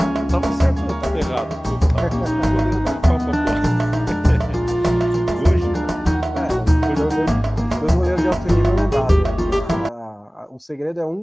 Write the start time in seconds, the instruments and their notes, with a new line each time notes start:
0.00 upright bass C#2, nylon-string guitar C#3 G#3 A#3 F4, clarinet C#4, cavaquinho A#4 C#5 F5 G#5, pandeiro, tamborim, shaker, surdo
0.16 pandeiro, tamborim, shaker
0.29 clarinet C#4, cavaquinho A#4 C#5 F5 G#5, pandeiro, shaker, surdo
0.43 upright bass F2, nylon-string guitar G#3 A#3 F4, cavaquinho A#4 C#5 F5 G#5, pandeiro, tamborim, shaker
0.60 upright bass F2, nylon-string guitar C#3, pandeiro, tamborim, shaker, surdo
0.76 nylon-string guitar G#3 A#3 F4, cavaquinho C#5 F5 G#5, pandeiro, shaker
0.89 cavaquinho A#4 C#5 F5 G#5, pandeiro
1.03 upright bass C#2, nylon-string guitar A#3 C#4 G4, pandeiro, tamborim, shaker
1.21 upright bass D#2, nylon-string guitar D#3, cavaquinho D#4 G4 C#5 D#5, pandeiro, shaker, surdo
1.37 pandeiro, tamborim, shaker
1.50 cavaquinho D#4 G4 C#5 D#5, pandeiro, tamborim
1.64 upright bass A#1, nylon-string guitar A#3 C#4 G4, cavaquinho D#4 G4 C#5 D#5, pandeiro, shaker
1.82 upright bass A#1, nylon-string guitar A#2, pandeiro, shaker, surdo
1.98 cavaquinho G4 C#5 D#5, pandeiro, tamborim, shaker
2.11 nylon-string guitar A#3 C#4 G4, clarinet A#3, cavaquinho D#4 G4 C#5 D#5, pandeiro
2.25 clarinet D#4, cavaquinho G4 C#5 D#5, pandeiro, shaker
2.42 upright bass G#1, nylon-string guitar G#2 D#3 B3 D#4, cavaquinho D#4 G#4 B4 D#5, pandeiro, tamborim, shaker, surdo
2.59 pandeiro, tamborim, shaker
2.71 cavaquinho D#4 G#4 B4 D#5, pandeiro
2.85 upright bass D#2, nylon-string guitar D#3 B3 D#4, clarinet C#4, cavaquinho D#4 G#4 B4 D#5, pandeiro, tamborim, shaker
3.03 upright bass D#2, nylon-string guitar D#3, clarinet B3, pandeiro, tamborim, shaker, surdo
3.18 nylon-string guitar D#3 B3 D#4, cavaquinho G#4 B4 D#5, pandeiro, shaker
3.31 clarinet D4, cavaquinho D#4 G#4 B4 D#5, pandeiro
3.46 upright bass G#1, nylon-string guitar F3 G#3 D4, pandeiro, tamborim, shaker
3.63 upright bass A#1, nylon-string guitar A#2, cavaquinho G#4 A#4 D5 F5, pandeiro, shaker, surdo
3.80 pandeiro, tamborim, shaker
3.92 clarinet D#4, cavaquinho G#4 A#4 D5 F5, pandeiro, tamborim
4.07 upright bass F2, nylon-string guitar F3 G#3 D4, clarinet D4, cavaquinho G#4 A#4 D5 F5, pandeiro, shaker
4.24 upright bass A#1, nylon-string guitar F2, pandeiro, shaker, surdo
4.40 cavaquinho A#4 D5 F5, pandeiro, tamborim, shaker
4.53 nylon-string guitar F3 G#3 D4, clarinet F4, cavaquinho G#4 A#4 D5 F5, pandeiro
4.67 cavaquinho A#4 D5 F5, pandeiro, shaker
4.84 upright bass A#1, nylon-string guitar A#2 F3 G#3 D4, cavaquinho G#4 A#4 D5 F5, pandeiro, tamborim, shaker, surdo
5.01 pandeiro, tamborim, shaker
5.13 cavaquinho G#4 A#4 D5 F5, pandeiro
5.28 upright bass F2, nylon-string guitar F3 G#3 D4, cavaquinho G#4 A#4 D5 F5, pandeiro, tamborim, shaker
5.45 upright bass F2, nylon-string guitar F2, pandeiro, tamborim, shaker, surdo
5.61 nylon-string guitar F3 G#3 D4, cavaquinho A#4 D5 F5, pandeiro, shaker
5.74 clarinet D4, cavaquinho G#4 A#4 D5 F5, pandeiro
5.89 upright bass D2, nylon-string guitar F#3 A#3 D#4, pandeiro, tamborim, shaker
6.05 upright bass D#2, nylon-string guitar D#3, clarinet D#4, cavaquinho F#4 A#4 D#5 F#5, pandeiro, shaker, surdo
6.23 pandeiro, tamborim, shaker
6.34 nylon-string guitar F#3 A#3 D#4, clarinet C#4, cavaquinho F#4 A#4 D#5 F#5, pandeiro, tamborim
6.48 upright bass A#1, cavaquinho F#4 A#4 D#5 F#5, clarinet F#4, pandeiro, shaker
6.66 upright bass D#2, nylon-string guitar A#2, clarinet D#4, pandeiro, shaker, surdo
6.82 nylon-string guitar F#3 A#3 D#4, cavaquinho A#4 D#5 F#5, pandeiro, tamborim, shaker
6.95 clarinet C#4, cavaquinho F#4 A#4 D#5 F#5, pandeiro, shaker
7.09 clarinet D#4, cavaquinho A#4 D#5 F#5, pandeiro, shaker
7.27 upright bass G#1, nylon-string guitar G#2 D#3 A#3 D#4, clarinet A#3, cavaquinho G#4 A#4 D#5 G#5, pandeiro, tamborim, shaker, surdo
7.44 pandeiro, tamborim, shaker
7.56 nylon-string guitar D#3 A#3 D#4, clarinet A#3, cavaquinho G#4 A#4 D#5 G#5, pandeiro
7.70 upright bass D#2, cavaquinho G#4 A#4 D#5 G#5, pandeiro, tamborim, shaker
7.88 upright bass D#2, nylon-string guitar D#3 A#3 D#4, pandeiro, tamborim, shaker, surdo
8.03 cavaquinho A#4 D#5 G#5, pandeiro, shaker
8.16 clarinet D#4, cavaquinho G#4 A#4 D#5 G#5, pandeiro
8.31 upright bass F#1, nylon-string guitar D#3 A#3 C#4, pandeiro, tamborim, shaker
8.47 upright bass G1, nylon-string guitar G2, cavaquinho D#4 G4 C#5 D#5, clarinet F4, pandeiro, shaker, surdo
8.65 pandeiro, tamborim, shaker
8.77 cavaquinho D#4 G4 C#5 D#5, clarinet D#4, pandeiro, tamborim
8.92 upright bass A#1, nylon-string guitar D#3 A#3 C#4, cavaquinho D#4 G4 C#5 D#5, clarinet G#4, pandeiro, shaker
9.09 upright bass G1, nylon-string guitar G2, clarinet G4, pandeiro, shaker, surdo
9.24 cavaquinho G4 C#5 D#5, pandeiro, tamborim, shaker
9.38 nylon-string guitar D#3 A#3 C#4, cavaquinho D#4 G4 C#5 D#5, clarinet F4, pandeiro
9.52 clarinet G4, cavaquinho G4 C#5 D#5, pandeiro, shaker
9.69 upright bass G1, nylon-string guitar G2 E3 A#3 C4, cavaquinho E4 A#4 C5 E5, clarinet E4, pandeiro, tamborim, shaker, surdo
9.85 pandeiro, tamborim, shaker